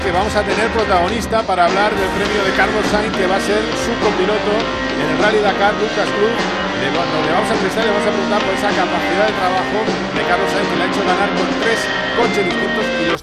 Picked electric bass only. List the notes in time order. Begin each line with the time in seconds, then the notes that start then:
Already playing: C2
0.49 G#2
0.79 C2
1.08 C2
1.66 D#2
2.26 C2
2.83 C2
3.14 D#2
3.72 C2
4.02 G#2
4.30 G2
4.60 C2
5.18 C2
5.48 D#2
6.08 C2
6.35 G#2
6.64 G2
6.95 C2
7.52 C2
7.82 D#2
8.40 C2
8.69 G#2
8.99 G2
9.28 C2
9.87 C2
10.16 D#2
10.73 C2
11.03 F2
11.62 C2
12.20 C2
12.50 D#2
13.10 C2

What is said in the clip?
que vamos a tener protagonista para hablar del premio de Carlos Sainz, que va a ser su copiloto en el Rally Dakar, Lucas Cruz. Le le vamos a entrevistar, le vamos a preguntar por esa capacidad de trabajo de Carlos Sainz que le ha hecho ganar con tres coches distintos y los